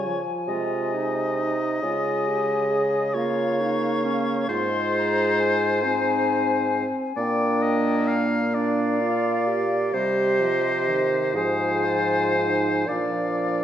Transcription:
Already playing: bassoon C#3, clarinet F4, oboe C#5, flute G#5
0.06 french horn F3
0.48 bassoon C3, french horn G#3, clarinet F4, oboe D#5
0.94 clarinet D#4
1.38 clarinet D#4
1.82 bassoon C#3, french horn G#3, clarinet F4, flute G#5
2.28 clarinet G4
2.70 clarinet G#4
3.14 french horn A#3, clarinet F4, oboe C#5, flute F5
3.60 clarinet D#4
4.04 clarinet C#4
4.48 bassoon G#2, french horn G#3, clarinet F4, oboe C5, flute C6
4.97 flute A#5
5.39 flute G#5
5.82 french horn C4, clarinet D#4
7.16 bassoon A#2, french horn A#3, clarinet D4, oboe D5, flute G5
7.62 oboe D#5
8.07 oboe F5
8.54 clarinet D4, oboe D5, flute F5
9.01 clarinet F4
9.47 clarinet G4
9.94 bassoon C3, french horn G3, oboe C5, flute D#5
10.40 french horn F3
10.88 french horn D#3
11.34 bassoon G#2, french horn F3, clarinet G#4, oboe C5, flute G#5
11.85 clarinet F4
12.35 clarinet D#4
12.86 bassoon A#2, clarinet D4, oboe D5, flute F5
12.91 french horn F3

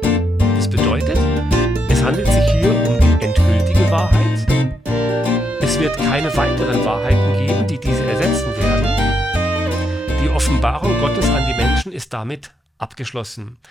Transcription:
Already playing: steel-string acoustic guitar A4
0.02 upright bass F2, steel-string acoustic guitar D3 F3 A#3 D4 A4
0.39 upright bass G2, steel-string acoustic guitar D3 F3 A#3 D4 G4
0.76 upright bass D#2, steel-string acoustic guitar D3 F3 A#3 D4 G4
1.00 steel-string acoustic guitar C5
1.14 upright bass D2, steel-string acoustic guitar D3 F3 A#3 D4 G4 A#4
1.36 steel-string acoustic guitar D4
1.51 upright bass A#1, steel-string acoustic guitar D3 F3 A#3 D4 F4 G4
1.75 steel-string acoustic guitar A4
1.88 upright bass C2, steel-string acoustic guitar C3 G3 A#3 D#4 G4 A#4
2.13 steel-string acoustic guitar C5
2.24 upright bass A1, steel-string acoustic guitar C3 G3 A#3 D#4 G4 D5
2.48 steel-string acoustic guitar D#5
2.62 upright bass A#1, steel-string acoustic guitar C3 G3 A#3 D#4 G4 D5
2.85 steel-string acoustic guitar A#4
2.99 upright bass D#2, steel-string acoustic guitar C3 G3 A#3 D#4 G4 A4
3.22 steel-string acoustic guitar C5, muted upright bass stroke
3.36 upright bass F2, steel-string acoustic guitar F3 C4 D#4 A4 D5
3.60 steel-string acoustic guitar C5
3.73 upright bass G2, steel-string acoustic guitar F3 C4 D#4 D5
3.77 steel-string acoustic guitar A4
3.88 steel-string acoustic guitar D#5
3.98 steel-string acoustic guitar D#5
4.11 upright bass A2, steel-string acoustic guitar F3 C4 D#4 A4
4.48 upright bass C3, steel-string acoustic guitar F3 C4 D#4 A4
4.71 muted upright bass stroke
4.86 upright bass A#1, steel-string acoustic guitar D3 F3 A#3 D4 G4, violin A#4
5.09 steel-string acoustic guitar A#3 D4 G4
5.24 steel-string acoustic guitar D3 F3 A#3 D4 F4 G4, violin C5
5.60 upright bass F1, steel-string acoustic guitar D3 F3 A#3 D4 F4 G4, violin D5
5.84 steel-string acoustic guitar G4, violin D#5
5.97 steel-string acoustic guitar D3 F3 A#3 D4 G4 A#4, violin F5
6.19 steel-string acoustic guitar G4
6.24 violin D#5
6.34 upright bass B1, steel-string acoustic guitar B2 F3 B3 D4 F4 G4 B4, violin D5
6.57 steel-string acoustic guitar D4 D#4 G4 B4, violin C5
6.61 steel-string acoustic guitar B3
6.72 steel-string acoustic guitar B2 F3 B3 D4 G4 B4, violin B4
7.09 upright bass G2, steel-string acoustic guitar B2 F3 B3 D4 G4 B4
7.48 steel-string acoustic guitar B2 F3 B3 D4 G4 B4
7.85 upright bass C2, steel-string acoustic guitar C3 G3 A#3 D#4 G4, violin C5
8.08 steel-string acoustic guitar A#3 D#4 G4
8.22 steel-string acoustic guitar C3 G3 A#3 D#4 G4, violin D5
8.57 upright bass G1, steel-string acoustic guitar F4, violin D5
8.61 steel-string acoustic guitar C3 G3 A#3 D#4 G4, violin D#5
8.84 steel-string acoustic guitar A4, violin F5
8.97 steel-string acoustic guitar C3 G3 A#3 D#4 G4 A#4, violin G5
9.33 upright bass F2, steel-string acoustic guitar F3 C4 D#4 A4, violin D#5
9.56 steel-string acoustic guitar C4 D#4 A4
9.67 steel-string acoustic guitar D4, violin B4
9.71 steel-string acoustic guitar F3 C4 D#4 A4, violin C5
10.07 upright bass C2, steel-string acoustic guitar F3 C4 D#4 A4
10.46 steel-string acoustic guitar F3 C4 D#4 A4
10.82 upright bass A#1, steel-string acoustic guitar D3 F3 A#3 D4 F4 A4
10.86 violin D5
11.07 steel-string acoustic guitar A#3 D4 A4
11.21 upright bass A#1, steel-string acoustic guitar D3 F3 A#3 D4 A4, violin F5
11.58 upright bass C2, steel-string acoustic guitar D3 F3 A#3 D4 A4 A#4
11.62 violin G5

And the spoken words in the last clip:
Das bedeutet, es handelt sich hier um die endgültige Wahrheit. Es wird keine weiteren Wahrheiten geben, die diese ersetzen werden. Die Offenbarung Gottes an die Menschen ist damit abgeschlossen.